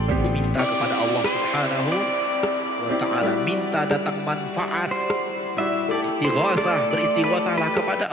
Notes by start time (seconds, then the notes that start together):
Already playing: A1 A4 D5 G5 C6
0.08 D3 B3 C4 G4, kick, shaker
0.24 high bongo, shaker
0.44 closed hi-hat, shaker
0.55 C4 E4 G4 D5, downlifter
0.59 D5
1.24 C5, cross-stick
1.92 D5
2.43 cross-stick
2.89 C4 E4 G4 D5
3.21 G3 E4 F#4
3.26 D5
3.91 cross-stick
4.91 C5
5.10 cross-stick
5.56 G3 E4 F#4 D5 E5
5.88 A3 E4 G4 A4 D5
5.93 A4
6.25 C5
6.57 D5, cross-stick
6.91 D5
7.24 B4
7.58 B4
7.77 cross-stick